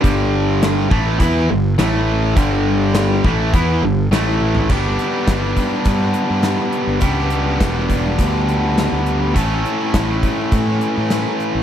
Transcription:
<<
  \new Staff \with { instrumentName = "Distorted electric guitar" } { \clef bass \time 4/4 \key g \lydian \tempo 4 = 103 <g, d g>4. <a, e a>8 <e b e'>8 <g, d>8 <a, e a>4 | <g, d g>4. <a, e a>8 <e b e'>8 <g, d>8 <a, e a>4 | <g b d' g'>1 | <g b d' g'>1 |
<a, e a cis' a'>1 | }
  \new Staff \with { instrumentName = "Fingered electric bass" } { \clef bass \time 4/4 \key g \lydian g,,4. a,,8 e,8 g,,8 a,,4 | g,,4. a,,8 e,8 g,,8 a,,4 | g,,8 r8 g,,8 r8 g,8 r16 g,8 r8 g,,16 | cis,4 e,,4 d,4~ d,16 d,8. |
a,,8 r8 a,,8 r8 a,8 r16 a,8 r8 a,,16 | }
  \new DrumStaff \with { instrumentName = "Drums" } \drummode { \time 4/4 <hh bd>4 <hh sn>8 bd8 <hh bd>4 <hh sn>4 | <hh bd>4 <hh sn>8 bd8 <hh bd>4 <hh sn>8 tommh16 tomfh16 | <cymc bd>8 <hh sn>8 <hh bd sn>8 <hh bd>8 <hh bd>8 hh8 <hh sn>8 hh8 | <hh bd>8 hh8 <hh bd sn>8 <hh bd>8 <hh bd>8 hh8 <hh sn>8 hh8 |
<hh bd>8 hh8 <hh bd sn>8 <hh bd>8 <hh bd>8 hh8 <hh sn>8 hh8 | }
>>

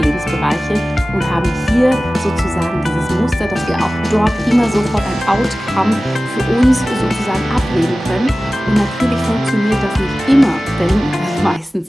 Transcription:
<<
  \new Staff \with { instrumentName = "Clean electric guitar" } { \time 7/8 \key c \major \tempo 4 = 127 d''8 a'8 d''4 f''8 b'4 | d''8 b'4 e''4 b'4 | d''8 g'8 b'4 d''8 a'4 | e''8 c''4 e''4 c''8 g'8 |
b'8 a'8 a'4 r4. | e''8 c''4 e''4 c''8 g'8 | b'8 a'8 a'4 r8 f'4 | }
  \new Staff \with { instrumentName = "Clean electric guitar" } { \time 7/8 \key c \major << { c'8 f'8 f'8 f'8 f'8 c'8 f'8 | g8 d'8 a'8 d'8 g'8 g8 d'8 | g8 b16 d'16 a'8 d'8 g'8 g8 d'8 | <e b c' e'>4 c'8 e'4 c'8 b8 |
r8 a8 b8 e'2~ | e'8 g8 c'8 e'16 g'16 g8 c'8 g8 | r8 c'8 f'8 g'2 | } \\ { d4 a4. a,4 | e,4 e4. b,4 | e,4 e4. b,4 | c2.~ c8 |
b,2 g,8 a,8 b,8 | c2.~ c8 | d2 f8 e8 d8 | } >> }
  \new Staff \with { instrumentName = "Overdriven electric guitar" } { \time 7/8 \key c \major r2. r8 | r2. r8 | r2. r8 | <c e g c' g'>4 <e g c' g'>8 <g c' g'>8 <e g c' g'>4 <c e g c' g'>8 |
<b, f b d' g'>4 <f b d' g'>8 <b d' g'>8 <f b d' g'>4 <b, f b d' g'>8 | <c e a c' e'>4 <e a c' e'>8 <a c' e'>8 <e a c' e'>4 <c e a c' e'>8 | <d a d' f'>4 <d a d' f'>8 <a d' f'>8 <d a d' f'>4 <d a d' f'>8 | }
  \new Staff \with { instrumentName = "Fingered electric bass" } { \clef bass \time 7/8 \key c \major d,16 r16 c,16 d,4. c,8. d,8 | e,16 r16 d,16 e,4. d,8. e,8 | r8 d,16 e,4. d,8. d,8 | c,8 r16 c,8 r16 g,8. c8 r16 c,16 r16 |
b,,8 r16 b,,8 r16 d,8. b,8 r16 b,,16 r16 | c,8 r16 c,8 r16 e,8. c8 r16 c,16 r16 | d,8 r16 d,8 r16 a,,8. d8 r16 g,16 r16 | }
  \new DrumStaff \with { instrumentName = "Drums" } \drummode { \time 7/8 <hh bd>8 <hh sn>8 <hh sn>8 <hh sn>8 <hh bd>8 hh8 <hh bd sn>8 | <hh bd>8 hh8 <hh sn>8 <hh bd>8 hh8 hh8 <hh sn>8 | <hh bd>8 sn8 sn8 sn8 <bd sn>16 sn16 sn16 sn16 sn16 sn16 | <cymc bd>8 hh8 <hh sn>8 <hh sn>8 hh8 hh8 hh8 |
<hh bd>8 hh8 <hh sn>8 <hh sn>8 <hh bd>8 hh8 hh8 | <hh bd>8 hh8 <hh sn>8 hh8 hh8 hh8 <hh sn>8 | <hh bd>8 hh8 <hh sn>8 <hh sn>8 <hh bd sn>8 hh8 hh8 | }
>>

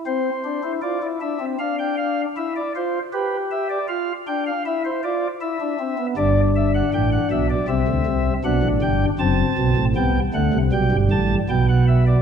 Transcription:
<<
  \new Staff \with { instrumentName = "Pipe organ" } { \time 4/4 \key c \major \tempo 4 = 79 << { c''4 d''8 e''8 f''16 g''16 f''8 e''16 d''16 c''8 | b'8 e''16 d''16 f''8 g''16 f''16 e''16 c''16 d''8 e''4 | d''8 e''16 fis''16 g''16 fis''16 e''16 d''16 e''4 fis''8 g''8 | a''4 g''8 fis''8 g''8 a''8 g''16 fis''16 e''16 d''16 | } \\ { c'8 d'16 e'16 f'16 e'16 d'16 c'16 d'4 e'8 f'8 | g'4 f'8 d'8 e'8 f'8 e'16 d'16 c'16 b16 | d'2 c'4 d'4 | c'4 b8 a8 g4 b4 | } >> }
  \new Staff \with { instrumentName = "Pipe organ" } { \clef bass \time 4/4 \key c \major r1 | r1 | <g,, g,>4 <a,, a,>8 <b,, b,>8 <c, c>16 <d, d>16 <c, c>8 <b,, b,>16 <a,, a,>16 <g,, g,>8 | <fis,, fis,>8 <b,, b,>16 <a,, a,>16 <c, c>8 <d, d>16 <c, c>16 <b,, b,>16 <g,, g,>16 <a,, a,>8 <b,, b,>4 | }
>>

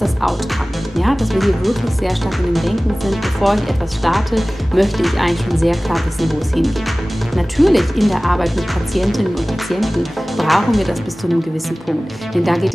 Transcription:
<<
  \new Staff \with { instrumentName = "Synth stab" } { \time 4/4 \key a \phrygian \tempo 4 = 132 <e a c'>16 r8 <e a c'>16 r8 <e a c'>16 r8 <e a c'>16 r8. <e a c'>16 r8 | <e a c'>16 r8 <e a c'>16 r8 <e a c'>16 r8 <e a c'>16 <e a c'>16 r8 <e a c'>16 r8 | <e a c'>16 r8 <e a c'>16 r8 <e a c'>16 r8 <e a c'>16 r8. <e a c'>16 r8 | <e a c'>16 r8 <e a c'>16 r8 <e a c'>16 r8 <e a c'>16 r8. <e a c'>16 r8 |
<e a c'>16 r8 <e a c'>16 r8 <e a c'>16 r8 <e a c'>16 r8. <e a c'>16 r8 | <e a c'>16 r8 <e a c'>16 r8 <e a c'>16 r8 <e a c'>16 <e a c'>16 r8 <e a c'>16 r8 | <e a c'>16 r8 <e a c'>16 r8 <e a c'>16 r8 <e a c'>16 r8. <e a c'>16 r8 | }
  \new Staff \with { instrumentName = "Synth drone" } { \clef bass \time 4/4 \key a \phrygian r1 | r1 | r1 | r1 |
r1 | r1 | <a, a>1 | }
  \new Staff \with { instrumentName = "Acid bass" } { \clef bass \time 4/4 \key a \phrygian a,16 r16 a,16 a16 r8 e16 r16 d16 r16 a,16 a16 a,16 a,16 a,16 bes,16 | a,16 r16 a,16 a16 r8 e16 r16 d16 r16 a,16 a16 a,16 a,16 a,16 bes,16 | a,16 r16 a,16 a16 r8 e16 r16 d16 r16 a,16 a16 a,16 a,16 a,16 bes,16 | a,16 r16 a,16 a16 r8 e16 r16 d16 r16 a,16 a16 a,16 a,16 a,16 bes,16 |
a,16 r16 a,16 a16 r8 e16 r16 d16 r16 a,16 a16 a,16 a,16 a,16 bes,16 | a,16 r16 a,16 a16 r8 e16 r16 d16 r16 a,16 a16 a,16 a,16 a,16 bes,16 | a,16 r16 a,16 a16 r8 e16 r16 d16 r16 a,16 a16 a,16 a,16 a,16 bes,16 | }
  \new Staff \with { instrumentName = "Detuned saw bass" } { \clef bass \time 4/4 \key a \phrygian r8 a,,8 r8 a,,8 r8 a,,8 r8 a,,8 | r8 a,,8 r8 a,,8 r8 a,,8 r8 a,,8 | r8 a,,8 r8 a,,8 r8 a,,8 r8 a,,8 | r8 a,,8 r8 a,,8 r8 a,,8 r8 a,,8 |
r8 a,,8 r8 a,,8 r8 a,,8 r8 a,,8 | r8 a,,8 r8 a,,8 r8 a,8 r8 a,,8 | r1 | }
  \new DrumStaff \with { instrumentName = "Drums" } \drummode { \time 4/4 <hh bd>16 ss16 hho16 <hh ss>16 <hc hh bd>16 ss16 hho16 <hh ss>16 <hh bd>16 ss16 hho16 <hh ss>16 <hc hh bd>16 ss16 hho16 <hh ss>16 | <hh bd>16 ss16 hho16 <hh ss>16 <hc hh bd>16 ss16 hho16 <hh ss>16 <hh bd>16 ss16 hho16 <hh ss>16 <hc hh bd>16 ss16 hho16 <hh ss>16 | <hh bd>16 ss16 hho16 <hh ss>16 <hc hh bd>16 ss16 hho16 <hh ss>16 <hh bd>16 ss16 hho16 <hh ss>16 <hc hh bd>16 ss16 hho16 <hh ss>16 | <hh bd>16 ss16 hho16 <hh ss>16 <hc hh bd>16 ss16 hho16 <hh ss>16 <hh bd>16 ss16 hho16 <hh ss>16 <hc hh bd>16 ss16 hho16 <hh ss>16 |
<hh bd>16 ss16 hho16 <hh ss>16 <hc hh bd>16 ss16 hho16 <hh ss>16 <hh bd>16 ss16 hho16 <hh ss>16 <hc hh bd>16 ss16 hho16 <hh ss>16 | hh16 ss16 hho16 <hh ss>16 <hc hh>16 ss16 hho16 <hh ss>16 hh16 ss16 hho16 <hh ss>16 <hc hh>16 ss16 hho16 <hh ss>16 | hh8 hh16 hh16 hh8 hh16 hh16 hh8 hh16 hh16 hh8 hh16 hh16 | }
>>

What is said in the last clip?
das Outcome? Ja, dass wir hier wirklich sehr stark in dem Denken sind, bevor ich etwas starte, möchte ich eigentlich schon sehr klar wissen, wo es hingeht. Natürlich in der Arbeit mit Patientinnen und Patienten brauchen wir das bis zu einem gewissen Punkt. Denn da geht